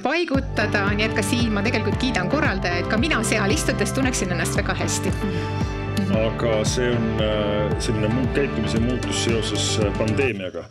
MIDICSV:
0, 0, Header, 1, 6, 480
1, 0, Start_track
1, 0, Tempo, 526316
1, 313, Time_signature, 4, 2, 24, 8
1, 9374, End_track
2, 0, Start_track
2, 0, Title_t, "Analog synth pad"
2, 0, Program_c, 0, 89
2, 313, Note_on_c, 0, 67, 80
2, 313, Note_on_c, 0, 69, 71
2, 313, Note_on_c, 0, 74, 70
2, 313, Note_on_c, 0, 81, 87
2, 2214, Note_off_c, 0, 67, 0
2, 2214, Note_off_c, 0, 69, 0
2, 2214, Note_off_c, 0, 74, 0
2, 2214, Note_off_c, 0, 81, 0
2, 2230, Note_on_c, 0, 67, 83
2, 2231, Note_on_c, 0, 72, 74
2, 2231, Note_on_c, 0, 84, 85
2, 2232, Note_on_c, 0, 76, 73
2, 4132, Note_off_c, 0, 67, 0
2, 4133, Note_off_c, 0, 72, 0
2, 4133, Note_off_c, 0, 76, 0
2, 4133, Note_off_c, 0, 84, 0
2, 4153, Note_on_c, 0, 67, 83
2, 4153, Note_on_c, 0, 81, 87
2, 4154, Note_on_c, 0, 69, 71
2, 4154, Note_on_c, 0, 74, 69
2, 6054, Note_off_c, 0, 69, 0
2, 6054, Note_off_c, 0, 81, 0
2, 6076, Note_on_c, 0, 69, 72
2, 6076, Note_on_c, 0, 81, 88
2, 7975, Note_off_c, 0, 69, 0
2, 7993, Note_on_c, 0, 69, 73
2, 9374, Note_off_c, 0, 67, 0
2, 9374, Note_off_c, 0, 69, 0
2, 9374, Note_off_c, 0, 74, 0
2, 9374, Note_off_c, 0, 81, 0
2, 9374, End_track
3, 0, Start_track
3, 0, Title_t, "Clean electric guitar"
3, 0, Program_c, 1, 27
3, 7993, Note_on_c, 1, 55, 80
3, 8064, Note_off_c, 1, 55, 0
3, 8114, Note_on_c, 1, 57, 68
3, 8156, Note_off_c, 1, 57, 0
3, 8234, Note_on_c, 1, 62, 71
3, 8304, Note_off_c, 1, 62, 0
3, 8353, Note_on_c, 1, 67, 72
3, 8424, Note_off_c, 1, 67, 0
3, 8473, Note_on_c, 1, 55, 79
3, 8544, Note_off_c, 1, 55, 0
3, 8593, Note_on_c, 1, 57, 70
3, 8635, Note_off_c, 1, 57, 0
3, 8713, Note_on_c, 1, 62, 72
3, 8784, Note_off_c, 1, 62, 0
3, 8834, Note_on_c, 1, 67, 70
3, 8904, Note_off_c, 1, 67, 0
3, 8953, Note_on_c, 1, 55, 78
3, 9024, Note_off_c, 1, 55, 0
3, 9073, Note_on_c, 1, 57, 73
3, 9115, Note_off_c, 1, 57, 0
3, 9192, Note_on_c, 1, 62, 73
3, 9263, Note_off_c, 1, 62, 0
3, 9313, Note_on_c, 1, 67, 71
3, 9374, Note_off_c, 1, 67, 0
3, 9374, End_track
4, 0, Start_track
4, 0, Title_t, "Electric grand piano"
4, 0, Program_c, 2, 2
4, 554, Note_on_c, 2, 43, 89
4, 554, Note_on_c, 2, 55, 82
4, 554, Note_on_c, 2, 57, 82
4, 554, Note_on_c, 2, 62, 85
4, 554, Note_on_c, 2, 67, 97
4, 842, Note_off_c, 2, 62, 0
4, 843, Note_off_c, 2, 43, 0
4, 843, Note_off_c, 2, 55, 0
4, 843, Note_off_c, 2, 57, 0
4, 843, Note_off_c, 2, 67, 0
4, 915, Note_on_c, 2, 43, 80
4, 915, Note_on_c, 2, 55, 72
4, 915, Note_on_c, 2, 57, 76
4, 915, Note_on_c, 2, 62, 73
4, 915, Note_on_c, 2, 69, 89
4, 1245, Note_off_c, 2, 43, 0
4, 1245, Note_off_c, 2, 55, 0
4, 1245, Note_off_c, 2, 57, 0
4, 1245, Note_off_c, 2, 62, 0
4, 1245, Note_off_c, 2, 69, 0
4, 1275, Note_on_c, 2, 43, 71
4, 1275, Note_on_c, 2, 55, 67
4, 1275, Note_on_c, 2, 57, 66
4, 1275, Note_on_c, 2, 62, 65
4, 1275, Note_on_c, 2, 67, 85
4, 1563, Note_off_c, 2, 43, 0
4, 1563, Note_off_c, 2, 55, 0
4, 1563, Note_off_c, 2, 57, 0
4, 1563, Note_off_c, 2, 62, 0
4, 1563, Note_off_c, 2, 67, 0
4, 1753, Note_on_c, 2, 43, 87
4, 1753, Note_on_c, 2, 55, 80
4, 1753, Note_on_c, 2, 62, 81
4, 1753, Note_on_c, 2, 67, 99
4, 1754, Note_on_c, 2, 57, 77
4, 1934, Note_off_c, 2, 43, 0
4, 1934, Note_off_c, 2, 55, 0
4, 1934, Note_off_c, 2, 57, 0
4, 1934, Note_off_c, 2, 62, 0
4, 1934, Note_off_c, 2, 67, 0
4, 2114, Note_on_c, 2, 48, 88
4, 2114, Note_on_c, 2, 55, 84
4, 2114, Note_on_c, 2, 60, 81
4, 2114, Note_on_c, 2, 64, 80
4, 2114, Note_on_c, 2, 67, 102
4, 2294, Note_off_c, 2, 48, 0
4, 2294, Note_off_c, 2, 55, 0
4, 2294, Note_off_c, 2, 60, 0
4, 2294, Note_off_c, 2, 64, 0
4, 2294, Note_off_c, 2, 67, 0
4, 2473, Note_on_c, 2, 60, 86
4, 2473, Note_on_c, 2, 67, 103
4, 2474, Note_on_c, 2, 48, 88
4, 2474, Note_on_c, 2, 55, 83
4, 2474, Note_on_c, 2, 64, 86
4, 2762, Note_off_c, 2, 48, 0
4, 2762, Note_off_c, 2, 55, 0
4, 2762, Note_off_c, 2, 60, 0
4, 2762, Note_off_c, 2, 64, 0
4, 2762, Note_off_c, 2, 67, 0
4, 2833, Note_on_c, 2, 48, 80
4, 2834, Note_on_c, 2, 55, 70
4, 2834, Note_on_c, 2, 60, 75
4, 2834, Note_on_c, 2, 64, 72
4, 2834, Note_on_c, 2, 69, 90
4, 3164, Note_off_c, 2, 48, 0
4, 3165, Note_off_c, 2, 55, 0
4, 3165, Note_off_c, 2, 60, 0
4, 3165, Note_off_c, 2, 64, 0
4, 3165, Note_off_c, 2, 69, 0
4, 3193, Note_on_c, 2, 48, 72
4, 3193, Note_on_c, 2, 55, 69
4, 3193, Note_on_c, 2, 60, 71
4, 3193, Note_on_c, 2, 67, 84
4, 3194, Note_on_c, 2, 64, 67
4, 3482, Note_off_c, 2, 48, 0
4, 3482, Note_off_c, 2, 55, 0
4, 3482, Note_off_c, 2, 60, 0
4, 3482, Note_off_c, 2, 64, 0
4, 3482, Note_off_c, 2, 67, 0
4, 3673, Note_on_c, 2, 55, 83
4, 3674, Note_on_c, 2, 48, 89
4, 3674, Note_on_c, 2, 60, 84
4, 3674, Note_on_c, 2, 64, 82
4, 3674, Note_on_c, 2, 67, 97
4, 3854, Note_off_c, 2, 48, 0
4, 3854, Note_off_c, 2, 55, 0
4, 3854, Note_off_c, 2, 60, 0
4, 3854, Note_off_c, 2, 64, 0
4, 3854, Note_off_c, 2, 67, 0
4, 4032, Note_on_c, 2, 67, 98
4, 4033, Note_on_c, 2, 43, 88
4, 4033, Note_on_c, 2, 55, 80
4, 4033, Note_on_c, 2, 57, 80
4, 4033, Note_on_c, 2, 62, 83
4, 4213, Note_off_c, 2, 43, 0
4, 4213, Note_off_c, 2, 67, 0
4, 4214, Note_off_c, 2, 55, 0
4, 4214, Note_off_c, 2, 57, 0
4, 4214, Note_off_c, 2, 62, 0
4, 4393, Note_on_c, 2, 43, 93
4, 4393, Note_on_c, 2, 57, 90
4, 4393, Note_on_c, 2, 62, 82
4, 4394, Note_on_c, 2, 55, 86
4, 4394, Note_on_c, 2, 67, 100
4, 4682, Note_off_c, 2, 43, 0
4, 4682, Note_off_c, 2, 55, 0
4, 4682, Note_off_c, 2, 57, 0
4, 4682, Note_off_c, 2, 62, 0
4, 4682, Note_off_c, 2, 67, 0
4, 4753, Note_on_c, 2, 43, 83
4, 4753, Note_on_c, 2, 62, 72
4, 4753, Note_on_c, 2, 69, 90
4, 4754, Note_on_c, 2, 55, 77
4, 4754, Note_on_c, 2, 57, 76
4, 5084, Note_off_c, 2, 43, 0
4, 5084, Note_off_c, 2, 55, 0
4, 5084, Note_off_c, 2, 62, 0
4, 5084, Note_off_c, 2, 69, 0
4, 5085, Note_off_c, 2, 57, 0
4, 5113, Note_on_c, 2, 43, 75
4, 5113, Note_on_c, 2, 55, 66
4, 5113, Note_on_c, 2, 57, 71
4, 5113, Note_on_c, 2, 62, 68
4, 5113, Note_on_c, 2, 67, 85
4, 5402, Note_off_c, 2, 43, 0
4, 5402, Note_off_c, 2, 55, 0
4, 5402, Note_off_c, 2, 57, 0
4, 5402, Note_off_c, 2, 62, 0
4, 5402, Note_off_c, 2, 67, 0
4, 5593, Note_on_c, 2, 55, 81
4, 5593, Note_on_c, 2, 57, 82
4, 5593, Note_on_c, 2, 62, 78
4, 5593, Note_on_c, 2, 67, 98
4, 5594, Note_on_c, 2, 43, 90
4, 5774, Note_off_c, 2, 43, 0
4, 5774, Note_off_c, 2, 55, 0
4, 5774, Note_off_c, 2, 57, 0
4, 5774, Note_off_c, 2, 62, 0
4, 5774, Note_off_c, 2, 67, 0
4, 5952, Note_on_c, 2, 57, 81
4, 5953, Note_on_c, 2, 50, 87
4, 5953, Note_on_c, 2, 55, 82
4, 5953, Note_on_c, 2, 62, 82
4, 5953, Note_on_c, 2, 67, 101
4, 6133, Note_off_c, 2, 57, 0
4, 6134, Note_off_c, 2, 50, 0
4, 6134, Note_off_c, 2, 55, 0
4, 6134, Note_off_c, 2, 62, 0
4, 6134, Note_off_c, 2, 67, 0
4, 6312, Note_on_c, 2, 50, 94
4, 6312, Note_on_c, 2, 55, 85
4, 6312, Note_on_c, 2, 57, 83
4, 6312, Note_on_c, 2, 67, 101
4, 6313, Note_on_c, 2, 62, 82
4, 6602, Note_off_c, 2, 50, 0
4, 6602, Note_off_c, 2, 55, 0
4, 6602, Note_off_c, 2, 57, 0
4, 6602, Note_off_c, 2, 62, 0
4, 6602, Note_off_c, 2, 67, 0
4, 6672, Note_on_c, 2, 55, 70
4, 6672, Note_on_c, 2, 62, 76
4, 6673, Note_on_c, 2, 50, 82
4, 6673, Note_on_c, 2, 57, 76
4, 6673, Note_on_c, 2, 69, 86
4, 7004, Note_off_c, 2, 50, 0
4, 7004, Note_off_c, 2, 55, 0
4, 7004, Note_off_c, 2, 57, 0
4, 7004, Note_off_c, 2, 62, 0
4, 7004, Note_off_c, 2, 69, 0
4, 7034, Note_on_c, 2, 50, 74
4, 7034, Note_on_c, 2, 55, 67
4, 7034, Note_on_c, 2, 57, 67
4, 7034, Note_on_c, 2, 62, 68
4, 7034, Note_on_c, 2, 67, 82
4, 7323, Note_off_c, 2, 50, 0
4, 7323, Note_off_c, 2, 55, 0
4, 7323, Note_off_c, 2, 57, 0
4, 7323, Note_off_c, 2, 62, 0
4, 7323, Note_off_c, 2, 67, 0
4, 7393, Note_on_c, 2, 62, 84
4, 7394, Note_on_c, 2, 50, 89
4, 7394, Note_on_c, 2, 55, 84
4, 7394, Note_on_c, 2, 57, 81
4, 7394, Note_on_c, 2, 67, 99
4, 7604, Note_off_c, 2, 62, 0
4, 7605, Note_off_c, 2, 50, 0
4, 7605, Note_off_c, 2, 55, 0
4, 7605, Note_off_c, 2, 57, 0
4, 7605, Note_off_c, 2, 67, 0
4, 7633, Note_on_c, 2, 50, 84
4, 7633, Note_on_c, 2, 55, 82
4, 7633, Note_on_c, 2, 57, 81
4, 7633, Note_on_c, 2, 62, 80
4, 7633, Note_on_c, 2, 67, 99
4, 7837, Note_off_c, 2, 50, 0
4, 7837, Note_off_c, 2, 55, 0
4, 7837, Note_off_c, 2, 57, 0
4, 7837, Note_off_c, 2, 62, 0
4, 7837, Note_off_c, 2, 67, 0
4, 7872, Note_on_c, 2, 55, 67
4, 7873, Note_on_c, 2, 43, 75
4, 7873, Note_on_c, 2, 57, 68
4, 7873, Note_on_c, 2, 62, 67
4, 7873, Note_on_c, 2, 67, 84
4, 8053, Note_off_c, 2, 55, 0
4, 8054, Note_off_c, 2, 43, 0
4, 8054, Note_off_c, 2, 57, 0
4, 8054, Note_off_c, 2, 62, 0
4, 8054, Note_off_c, 2, 67, 0
4, 8233, Note_on_c, 2, 43, 91
4, 8233, Note_on_c, 2, 55, 82
4, 8233, Note_on_c, 2, 57, 86
4, 8233, Note_on_c, 2, 62, 86
4, 8233, Note_on_c, 2, 67, 102
4, 8522, Note_off_c, 2, 43, 0
4, 8522, Note_off_c, 2, 55, 0
4, 8522, Note_off_c, 2, 57, 0
4, 8522, Note_off_c, 2, 62, 0
4, 8522, Note_off_c, 2, 67, 0
4, 8592, Note_on_c, 2, 43, 78
4, 8592, Note_on_c, 2, 55, 78
4, 8592, Note_on_c, 2, 57, 71
4, 8592, Note_on_c, 2, 62, 72
4, 8592, Note_on_c, 2, 69, 88
4, 8924, Note_off_c, 2, 43, 0
4, 8924, Note_off_c, 2, 55, 0
4, 8924, Note_off_c, 2, 57, 0
4, 8924, Note_off_c, 2, 62, 0
4, 8924, Note_off_c, 2, 69, 0
4, 8952, Note_on_c, 2, 43, 78
4, 8952, Note_on_c, 2, 55, 68
4, 8952, Note_on_c, 2, 57, 68
4, 8952, Note_on_c, 2, 62, 69
4, 8952, Note_on_c, 2, 67, 79
4, 9241, Note_off_c, 2, 55, 0
4, 9241, Note_off_c, 2, 62, 0
4, 9242, Note_off_c, 2, 43, 0
4, 9242, Note_off_c, 2, 57, 0
4, 9242, Note_off_c, 2, 67, 0
4, 9374, End_track
5, 0, Start_track
5, 0, Title_t, "Picked electric bass"
5, 0, Program_c, 3, 34
5, 314, Note_on_c, 3, 31, 93
5, 412, Note_off_c, 3, 31, 0
5, 435, Note_on_c, 3, 31, 70
5, 532, Note_off_c, 3, 31, 0
5, 555, Note_on_c, 3, 31, 92
5, 653, Note_off_c, 3, 31, 0
5, 676, Note_on_c, 3, 31, 73
5, 773, Note_off_c, 3, 31, 0
5, 794, Note_on_c, 3, 31, 88
5, 892, Note_off_c, 3, 31, 0
5, 915, Note_on_c, 3, 31, 70
5, 1013, Note_off_c, 3, 31, 0
5, 1036, Note_on_c, 3, 31, 87
5, 1133, Note_off_c, 3, 31, 0
5, 1154, Note_on_c, 3, 31, 68
5, 1252, Note_off_c, 3, 31, 0
5, 1275, Note_on_c, 3, 31, 90
5, 1372, Note_off_c, 3, 31, 0
5, 1394, Note_on_c, 3, 31, 69
5, 1492, Note_off_c, 3, 31, 0
5, 1514, Note_on_c, 3, 31, 86
5, 1612, Note_off_c, 3, 31, 0
5, 1634, Note_on_c, 3, 31, 76
5, 1732, Note_off_c, 3, 31, 0
5, 1754, Note_on_c, 3, 38, 96
5, 1852, Note_off_c, 3, 38, 0
5, 1874, Note_on_c, 3, 38, 71
5, 1972, Note_off_c, 3, 38, 0
5, 1993, Note_on_c, 3, 38, 85
5, 2092, Note_off_c, 3, 38, 0
5, 2114, Note_on_c, 3, 38, 72
5, 2212, Note_off_c, 3, 38, 0
5, 2234, Note_on_c, 3, 36, 96
5, 2332, Note_off_c, 3, 36, 0
5, 2354, Note_on_c, 3, 36, 71
5, 2452, Note_off_c, 3, 36, 0
5, 2475, Note_on_c, 3, 31, 93
5, 2572, Note_off_c, 3, 31, 0
5, 2594, Note_on_c, 3, 36, 72
5, 2692, Note_off_c, 3, 36, 0
5, 2714, Note_on_c, 3, 36, 90
5, 2812, Note_off_c, 3, 36, 0
5, 2833, Note_on_c, 3, 36, 70
5, 2932, Note_off_c, 3, 36, 0
5, 2954, Note_on_c, 3, 36, 88
5, 3052, Note_off_c, 3, 36, 0
5, 3074, Note_on_c, 3, 36, 72
5, 3172, Note_off_c, 3, 36, 0
5, 3194, Note_on_c, 3, 36, 89
5, 3292, Note_off_c, 3, 36, 0
5, 3315, Note_on_c, 3, 36, 72
5, 3412, Note_off_c, 3, 36, 0
5, 3435, Note_on_c, 3, 36, 87
5, 3532, Note_off_c, 3, 36, 0
5, 3554, Note_on_c, 3, 36, 76
5, 3652, Note_off_c, 3, 36, 0
5, 3674, Note_on_c, 3, 36, 100
5, 3772, Note_off_c, 3, 36, 0
5, 3794, Note_on_c, 3, 36, 71
5, 3892, Note_off_c, 3, 36, 0
5, 3914, Note_on_c, 3, 36, 87
5, 4012, Note_off_c, 3, 36, 0
5, 4034, Note_on_c, 3, 36, 75
5, 4132, Note_off_c, 3, 36, 0
5, 4154, Note_on_c, 3, 31, 97
5, 4252, Note_off_c, 3, 31, 0
5, 4275, Note_on_c, 3, 31, 73
5, 4372, Note_off_c, 3, 31, 0
5, 4394, Note_on_c, 3, 31, 85
5, 4492, Note_off_c, 3, 31, 0
5, 4514, Note_on_c, 3, 31, 75
5, 4612, Note_off_c, 3, 31, 0
5, 4634, Note_on_c, 3, 31, 90
5, 4732, Note_off_c, 3, 31, 0
5, 4752, Note_on_c, 3, 31, 73
5, 4851, Note_off_c, 3, 31, 0
5, 4873, Note_on_c, 3, 31, 86
5, 4971, Note_off_c, 3, 31, 0
5, 4993, Note_on_c, 3, 31, 77
5, 5092, Note_off_c, 3, 31, 0
5, 5114, Note_on_c, 3, 31, 91
5, 5212, Note_off_c, 3, 31, 0
5, 5232, Note_on_c, 3, 31, 71
5, 5331, Note_off_c, 3, 31, 0
5, 5351, Note_on_c, 3, 31, 89
5, 5451, Note_off_c, 3, 31, 0
5, 5471, Note_on_c, 3, 31, 72
5, 5570, Note_off_c, 3, 31, 0
5, 5595, Note_on_c, 3, 38, 97
5, 5693, Note_off_c, 3, 38, 0
5, 5712, Note_on_c, 3, 38, 71
5, 5811, Note_off_c, 3, 38, 0
5, 5831, Note_on_c, 3, 38, 89
5, 5931, Note_off_c, 3, 38, 0
5, 5951, Note_on_c, 3, 38, 75
5, 6050, Note_off_c, 3, 38, 0
5, 6075, Note_on_c, 3, 38, 91
5, 6172, Note_off_c, 3, 38, 0
5, 6191, Note_on_c, 3, 38, 69
5, 6291, Note_off_c, 3, 38, 0
5, 6310, Note_on_c, 3, 33, 90
5, 6410, Note_off_c, 3, 33, 0
5, 6432, Note_on_c, 3, 38, 73
5, 6531, Note_off_c, 3, 38, 0
5, 6554, Note_on_c, 3, 38, 87
5, 6652, Note_off_c, 3, 38, 0
5, 6672, Note_on_c, 3, 38, 70
5, 6771, Note_off_c, 3, 38, 0
5, 6792, Note_on_c, 3, 38, 89
5, 6891, Note_off_c, 3, 38, 0
5, 6912, Note_on_c, 3, 38, 70
5, 7011, Note_off_c, 3, 38, 0
5, 7035, Note_on_c, 3, 38, 93
5, 7132, Note_off_c, 3, 38, 0
5, 7151, Note_on_c, 3, 33, 73
5, 7250, Note_off_c, 3, 33, 0
5, 7272, Note_on_c, 3, 36, 91
5, 7371, Note_off_c, 3, 36, 0
5, 7392, Note_on_c, 3, 38, 77
5, 7491, Note_off_c, 3, 38, 0
5, 7514, Note_on_c, 3, 38, 99
5, 7612, Note_off_c, 3, 38, 0
5, 7632, Note_on_c, 3, 38, 74
5, 7731, Note_off_c, 3, 38, 0
5, 7752, Note_on_c, 3, 38, 86
5, 7851, Note_off_c, 3, 38, 0
5, 7872, Note_on_c, 3, 38, 76
5, 7971, Note_off_c, 3, 38, 0
5, 7994, Note_on_c, 3, 31, 97
5, 8092, Note_off_c, 3, 31, 0
5, 8113, Note_on_c, 3, 31, 67
5, 8211, Note_off_c, 3, 31, 0
5, 8232, Note_on_c, 3, 31, 88
5, 8331, Note_off_c, 3, 31, 0
5, 8352, Note_on_c, 3, 31, 77
5, 8451, Note_off_c, 3, 31, 0
5, 8474, Note_on_c, 3, 31, 87
5, 8572, Note_off_c, 3, 31, 0
5, 8593, Note_on_c, 3, 31, 71
5, 8691, Note_off_c, 3, 31, 0
5, 8713, Note_on_c, 3, 31, 84
5, 8812, Note_off_c, 3, 31, 0
5, 8832, Note_on_c, 3, 31, 70
5, 8931, Note_off_c, 3, 31, 0
5, 8953, Note_on_c, 3, 31, 95
5, 9051, Note_off_c, 3, 31, 0
5, 9074, Note_on_c, 3, 31, 69
5, 9172, Note_off_c, 3, 31, 0
5, 9193, Note_on_c, 3, 31, 86
5, 9291, Note_off_c, 3, 31, 0
5, 9314, Note_on_c, 3, 31, 72
5, 9374, Note_off_c, 3, 31, 0
5, 9374, End_track
6, 0, Start_track
6, 0, Title_t, "Drums"
6, 314, Note_on_c, 9, 36, 107
6, 405, Note_off_c, 9, 36, 0
6, 794, Note_on_c, 9, 36, 93
6, 885, Note_off_c, 9, 36, 0
6, 1274, Note_on_c, 9, 36, 108
6, 1365, Note_off_c, 9, 36, 0
6, 1754, Note_on_c, 9, 36, 90
6, 1845, Note_off_c, 9, 36, 0
6, 2234, Note_on_c, 9, 36, 114
6, 2325, Note_off_c, 9, 36, 0
6, 2714, Note_on_c, 9, 36, 102
6, 2805, Note_off_c, 9, 36, 0
6, 3194, Note_on_c, 9, 36, 121
6, 3285, Note_off_c, 9, 36, 0
6, 3673, Note_on_c, 9, 36, 96
6, 3765, Note_off_c, 9, 36, 0
6, 4154, Note_on_c, 9, 36, 108
6, 4245, Note_off_c, 9, 36, 0
6, 4634, Note_on_c, 9, 36, 100
6, 4725, Note_off_c, 9, 36, 0
6, 5114, Note_on_c, 9, 36, 124
6, 5206, Note_off_c, 9, 36, 0
6, 5594, Note_on_c, 9, 36, 106
6, 5686, Note_off_c, 9, 36, 0
6, 6075, Note_on_c, 9, 36, 115
6, 6166, Note_off_c, 9, 36, 0
6, 6555, Note_on_c, 9, 36, 104
6, 6646, Note_off_c, 9, 36, 0
6, 7035, Note_on_c, 9, 36, 118
6, 7126, Note_off_c, 9, 36, 0
6, 7514, Note_on_c, 9, 36, 101
6, 7605, Note_off_c, 9, 36, 0
6, 7993, Note_on_c, 9, 42, 59
6, 7994, Note_on_c, 9, 36, 109
6, 8084, Note_off_c, 9, 42, 0
6, 8085, Note_off_c, 9, 36, 0
6, 8114, Note_on_c, 9, 42, 35
6, 8205, Note_off_c, 9, 42, 0
6, 8233, Note_on_c, 9, 42, 78
6, 8324, Note_off_c, 9, 42, 0
6, 8352, Note_on_c, 9, 42, 35
6, 8444, Note_off_c, 9, 42, 0
6, 8472, Note_on_c, 9, 38, 110
6, 8472, Note_on_c, 9, 42, 60
6, 8473, Note_on_c, 9, 36, 101
6, 8563, Note_off_c, 9, 38, 0
6, 8563, Note_off_c, 9, 42, 0
6, 8564, Note_off_c, 9, 36, 0
6, 8592, Note_on_c, 9, 42, 36
6, 8683, Note_off_c, 9, 42, 0
6, 8713, Note_on_c, 9, 42, 85
6, 8804, Note_off_c, 9, 42, 0
6, 8832, Note_on_c, 9, 42, 36
6, 8923, Note_off_c, 9, 42, 0
6, 8952, Note_on_c, 9, 42, 62
6, 8953, Note_on_c, 9, 36, 112
6, 9043, Note_off_c, 9, 42, 0
6, 9044, Note_off_c, 9, 36, 0
6, 9073, Note_on_c, 9, 38, 33
6, 9073, Note_on_c, 9, 42, 35
6, 9164, Note_off_c, 9, 38, 0
6, 9164, Note_off_c, 9, 42, 0
6, 9192, Note_on_c, 9, 42, 85
6, 9284, Note_off_c, 9, 42, 0
6, 9313, Note_on_c, 9, 42, 33
6, 9374, Note_off_c, 9, 42, 0
6, 9374, End_track
0, 0, End_of_file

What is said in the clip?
paigutada, nii et ka siin ma tegelikult kiidan korraldajaid, ka mina seal istudes tunneksin ennast väga hästi aga see on äh, selline käitumise muutus seoses äh, pandeemiaga?